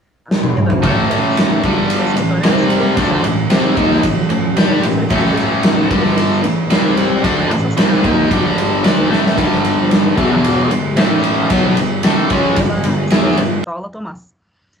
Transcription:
0.31 snare medium
0.43 high tom medium
0.57 mid tom medium
0.70 floor tom loud
0.83 1.60 A1 medium
0.83 1.63 A2 medium
0.83 1.63 E3 medium
0.83 1.64 A3 loud
0.83 kick loud
0.83 ride medium
1.11 ride medium
1.37 snare loud
1.37 ride medium
1.63 2.14 G1 loud
1.63 2.17 G2 loud
1.63 2.17 D3 loud
1.63 2.17 G3 loud
1.63 kick medium
1.63 ride medium
1.90 ride medium
2.16 2.41 A1 medium
2.16 2.39 A2 medium
2.16 2.39 E3 medium
2.16 ride medium
2.43 2.93 C2 medium
2.43 2.96 C3 medium
2.43 2.97 G3 medium
2.43 2.97 C4 loud
2.43 snare loud
2.43 ride medium
2.70 ride medium
2.96 3.22 D2 medium
2.96 3.23 D3 medium
2.96 3.23 A3 medium
2.96 3.24 D4 loud
2.96 kick medium
2.96 ride loud
3.23 3.48 A1 medium
3.23 3.45 A2 medium
3.23 3.46 E3 medium
3.23 ride medium
3.50 3.75 C2 loud
3.50 3.76 C3 loud
3.50 3.77 G3 loud
3.50 3.77 C4 loud
3.50 snare loud
3.50 ride medium
3.77 4.02 D#2 loud
3.77 4.03 D#3 medium
3.77 4.03 A#3 medium
3.77 4.04 D#4 loud
3.77 kick loud
3.77 ride medium
3.91 snare soft
4.03 4.29 A1 medium
4.03 4.25 A2 medium
4.03 4.25 E3 medium
4.03 kick medium
4.03 ride medium
4.30 4.55 A1 medium
4.30 4.52 A2 medium
4.30 4.52 E3 medium
4.30 ride medium
4.57 4.82 G2 medium
4.57 4.83 G3 medium
4.57 4.84 D4 medium
4.57 4.84 G4 loud
4.57 snare loud
4.57 ride medium
4.83 5.09 A1 medium
4.83 5.05 A2 medium
4.83 5.06 E3 medium
4.83 ride medium
5.10 5.87 A1 medium
5.10 5.90 A2 medium
5.10 5.90 E3 loud
5.10 5.90 A3 loud
5.10 kick loud
5.10 ride medium
5.26 snare soft
5.37 ride medium
5.63 snare loud
5.63 ride medium
5.90 6.40 G1 loud
5.90 6.43 G2 medium
5.90 6.43 D3 medium
5.90 6.43 G3 loud
5.90 kick loud
5.90 ride medium
6.05 snare soft
6.17 ride medium
6.43 6.69 A1 medium
6.43 6.65 A2 medium
6.43 6.65 E3 medium
6.43 ride medium
6.70 7.20 C2 medium
6.70 7.23 C3 medium
6.70 7.24 G3 loud
6.70 7.24 C4 medium
6.70 snare loud
6.70 ride medium
6.97 ride medium
7.23 7.49 D2 medium
7.23 7.50 D3 medium
7.23 7.50 A3 loud
7.23 7.50 D4 loud
7.23 kick medium
7.23 ride medium
7.50 7.75 A1 medium
7.50 7.72 A2 medium
7.50 7.72 E3 medium
7.50 ride medium
7.77 8.02 C2 loud
7.77 8.03 C3 medium
7.77 8.03 G3 loud
7.77 8.04 C4 loud
7.77 snare loud
7.77 ride medium
8.03 8.29 D#2 loud
8.03 8.29 D#3 loud
8.03 8.30 A#3 medium
8.03 8.30 D#4 loud
8.03 kick loud
8.03 ride medium
8.31 8.80 G1 loud
8.31 8.83 G2 medium
8.31 8.82 D3 loud
8.31 8.83 G3 loud
8.31 kick medium
8.31 ride medium
8.58 ride medium
8.83 9.09 D2 medium
8.83 9.09 D3 medium
8.83 9.09 A3 loud
8.83 9.10 D4 loud
8.83 snare loud
8.83 ride medium
9.10 9.35 A1 medium
9.10 9.36 A2 medium
9.10 9.36 E3 medium
9.10 9.37 A3 loud
9.10 snare medium
9.26 snare medium
9.36 10.14 G1 medium
9.36 10.16 G2 medium
9.36 10.17 D3 loud
9.36 10.17 G3 loud
9.36 kick loud
9.36 ride medium
9.53 snare soft
9.65 ride medium
9.91 snare loud
9.91 ride medium
10.16 10.67 E1 medium
10.16 10.69 E2 medium
10.16 10.70 B2 loud
10.16 10.70 E3 loud
10.16 kick loud
10.16 ride medium
10.44 ride medium
10.70 10.95 G1 medium
10.70 10.92 G2 medium
10.70 10.92 D3 medium
10.70 ride medium
10.96 11.46 A1 loud
10.96 11.50 A2 medium
10.96 11.50 E3 medium
10.96 11.50 A3 medium
10.96 snare loud
10.96 ride medium
11.24 ride medium
11.50 11.75 B1 medium
11.50 11.76 B2 medium
11.50 11.77 F#3 loud
11.50 11.77 B3 medium
11.50 kick loud
11.50 ride loud
11.76 12.02 G1 medium
11.76 11.99 G2 medium
11.76 11.99 D3 medium
11.76 ride medium
12.03 12.28 A1 loud
12.03 12.30 A2 loud
12.03 12.30 E3 medium
12.03 12.30 A3 loud
12.03 snare loud
12.03 ride loud
12.30 12.55 C#2 loud
12.30 12.57 C#3 medium
12.30 12.57 G#3 loud
12.30 12.57 C#4 loud
12.30 kick loud
12.30 ride medium
12.56 12.82 G1 medium
12.56 12.79 G2 medium
12.56 12.79 D3 medium
12.56 kick medium
12.56 ride medium
12.84 13.09 G1 medium
12.84 13.06 G2 medium
12.84 13.06 D3 medium
12.84 ride medium
13.10 13.35 E2 loud
13.10 13.37 E3 medium
13.10 13.37 B3 medium
13.10 13.38 E4 medium
13.10 snare loud
13.10 ride medium
13.37 13.62 G1 medium
13.37 13.59 G2 medium
13.37 13.59 D3 medium
13.37 ride medium

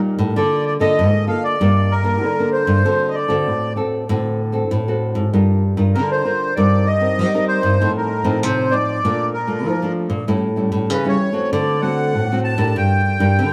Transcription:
0.00 0.14 A#2 medium
0.00 0.34 A#2 medium
0.00 0.32 G3 medium
0.00 0.32 A#3 medium
0.00 0.32 D#4 medium
0.19 0.33 A2 medium
0.36 0.76 D3 medium
0.36 0.96 D3 soft
0.36 0.78 A#3 medium
0.36 0.79 F4 soft
0.36 0.79 A4 medium
0.36 0.65 D5 medium
0.66 0.74 D5 medium
0.79 0.98 D3 medium
0.79 1.23 A#3 medium
0.79 1.23 F4 medium
0.79 1.23 A4 medium
0.79 1.25 D#5 loud
0.98 1.25 G#2 medium
0.98 1.57 D3 medium
1.27 1.55 A#3 medium
1.27 1.55 F4 medium
1.27 1.55 A4 medium
1.27 1.43 F5 loud
1.44 1.93 D5 loud
1.60 2.23 G2 loud
1.60 2.19 G3 medium
1.60 1.90 A#3 medium
1.60 1.90 D4 medium
1.60 1.90 A#4 medium
1.91 2.50 A#4 medium
2.03 2.31 A#3 medium
2.03 2.32 D4 medium
2.03 2.32 A#4 medium
2.22 2.81 D3 medium
2.22 2.63 D3 medium
2.39 2.80 A#3 medium
2.39 2.81 D4 medium
2.39 2.81 A#4 medium
2.53 3.10 C5 medium
2.67 2.81 G2 medium
2.84 3.44 D3 medium
2.84 3.25 D3 medium
2.84 3.14 C4 medium
2.84 3.14 F#4 soft
2.84 3.14 A4 medium
3.08 3.16 D#5 medium
3.14 3.73 D5 medium
3.28 3.48 D3 medium
3.28 3.71 C4 medium
3.28 3.71 F#4 medium
3.28 3.72 A4 medium
3.46 4.06 A2 medium
3.46 3.74 A2 medium
3.76 4.03 C4 medium
3.76 4.03 F#4 medium
3.76 4.04 A4 medium
4.09 4.62 A2 medium
4.09 4.68 D3 medium
4.09 4.38 C4 medium
4.09 4.39 F#4 medium
4.09 4.39 A4 medium
4.52 4.80 C4 medium
4.52 4.80 F#4 medium
4.52 4.80 A4 medium
4.71 5.11 A2 medium
4.71 5.30 A2 soft
4.88 5.29 C4 medium
4.88 5.29 F#4 medium
4.88 5.29 A4 medium
5.15 5.29 G#2 medium
5.33 5.73 G2 medium
5.33 5.92 G3 medium
5.33 5.62 D4 medium
5.33 5.62 F4 medium
5.33 5.62 A#4 soft
5.77 5.94 G2 medium
5.77 6.20 D4 medium
5.77 6.20 F4 medium
5.77 6.20 A#4 medium
5.94 6.53 D3 medium
5.94 6.22 D3 medium
5.94 6.10 A#4 medium
6.11 6.54 C5 medium
6.25 6.51 D4 medium
6.25 6.51 F4 medium
6.25 6.52 A#4 medium
6.56 7.19 G2 medium
6.56 7.15 G3 medium
6.56 6.86 C4 medium
6.56 6.86 D#4 soft
6.56 6.86 A#4 medium
6.56 6.88 D5 loud
6.86 7.45 D#5 loud
7.00 7.28 C4 medium
7.00 7.28 D#4 medium
7.00 7.28 A#4 medium
7.17 7.77 G3 medium
7.17 7.58 G3 medium
7.34 7.76 C4 medium
7.34 7.76 D#4 medium
7.34 7.76 A#4 medium
7.48 7.92 C5 loud
7.63 7.77 G2 medium
7.80 8.39 A2 medium
7.80 8.21 A2 medium
7.80 8.09 F3 medium
7.80 8.10 C4 soft
7.80 8.10 D#4 medium
7.97 8.40 A#4 medium
8.24 8.43 A2 medium
8.24 8.67 F3 medium
8.24 8.67 C4 medium
8.24 8.67 D#4 medium
8.43 9.02 A2 medium
8.43 8.69 C3 medium
8.43 8.75 C5 medium
8.71 8.99 F3 medium
8.71 8.99 C4 medium
8.71 8.99 D#4 medium
8.71 9.30 D5 loud
9.04 9.63 A#2 medium
9.04 9.66 A#2 medium
9.04 9.33 A3 medium
9.04 9.33 D4 medium
9.04 9.34 F4 medium
9.34 9.93 A#4 medium
9.47 9.75 A3 medium
9.47 9.75 D4 medium
9.47 9.75 F4 medium
9.65 10.25 F3 medium
9.65 10.06 F3 medium
9.82 10.24 A3 medium
9.82 10.24 D4 medium
9.82 10.24 F4 medium
10.10 10.24 A#2 medium
10.27 10.87 A2 medium
10.27 10.68 A2 medium
10.27 10.46 G3 soft
10.27 10.46 C#4 medium
10.27 10.47 E4 medium
10.56 10.99 G3 medium
10.56 11.00 C#4 medium
10.56 11.00 E4 medium
10.72 10.90 A2 medium
10.90 11.16 C#3 medium
10.90 11.49 E3 medium
10.90 11.07 B4 medium
11.05 11.31 G3 medium
11.05 11.31 C#4 medium
11.05 11.32 E4 medium
11.05 11.50 C#5 medium
11.33 11.76 A3 medium
11.33 11.77 C4 medium
11.33 11.77 F#4 medium
11.52 12.11 D3 medium
11.52 12.15 D3 loud
11.52 11.81 D5 medium
11.82 12.24 A3 medium
11.82 12.24 C4 soft
11.82 12.24 F#4 medium
11.82 12.40 F#5 medium
12.14 12.73 A2 medium
12.14 12.54 A2 medium
12.32 12.57 A3 medium
12.32 12.57 C4 medium
12.32 12.57 F#4 medium
12.44 12.77 A5 loud
12.58 12.72 A2 medium
12.58 13.01 D4 medium
12.58 13.01 G4 medium
12.58 13.01 A#4 medium
12.76 13.16 G2 medium
12.76 13.35 G3 soft
12.76 13.52 G5 loud
13.20 13.37 G2 medium
13.20 13.52 D4 medium
13.20 13.52 G4 medium
13.20 13.52 A#4 medium
13.39 13.52 D3 medium

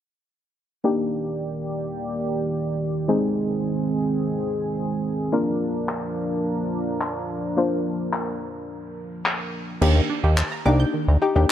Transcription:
0.84 5.29 D#3 medium
0.84 3.05 A#3 medium
0.84 3.07 A#3 medium
0.84 3.05 D4 medium
0.84 3.05 D#4 medium
0.84 3.07 G4 medium
0.84 3.05 G4 medium
0.84 3.07 D5 medium
3.08 5.29 G#3 medium
3.08 5.31 G#3 medium
3.08 5.29 C4 medium
3.08 5.31 C4 medium
3.08 5.29 D#4 medium
3.08 5.31 G#4 medium
3.08 5.29 G#4 medium
5.32 9.78 F3 medium
5.32 7.53 A#3 medium
5.32 9.78 A#3 medium
5.32 7.53 D4 medium
5.32 9.78 D4 medium
5.32 7.53 F4 medium
5.32 9.78 A#4 medium
5.32 7.54 A#4 medium
5.89 clap loud
7.01 clap loud
7.57 9.77 A#3 medium
7.57 9.78 D4 medium
7.57 9.78 F4 medium
7.57 9.78 C5 medium
8.13 clap loud
9.26 clap loud
9.81 10.01 D#2 loud
9.81 9.92 D#3 medium
9.81 10.22 A#3 medium
9.81 10.22 D4 medium
9.81 10.22 D#4 medium
9.81 10.22 G4 medium
9.81 crash medium
9.96 10.06 A#3 medium
10.10 10.20 D4 medium
10.24 10.43 D#2 medium
10.24 10.34 G4 medium
10.38 clap loud
10.52 10.62 A#5 medium
10.65 10.85 C2 medium
10.65 10.92 A#3 medium
10.65 10.92 D4 medium
10.65 10.93 D#4 medium
10.65 10.93 G4 medium
10.65 10.76 D6 loud
10.80 10.90 G6 medium
10.94 11.04 D#3 medium
11.08 11.17 D2 medium
11.22 11.28 D#4 medium
11.22 11.29 G4 medium
11.35 11.46 D#2 medium
11.35 11.49 A#3 medium
11.35 11.49 D4 medium
11.35 11.49 D#4 medium
11.35 11.49 G4 medium

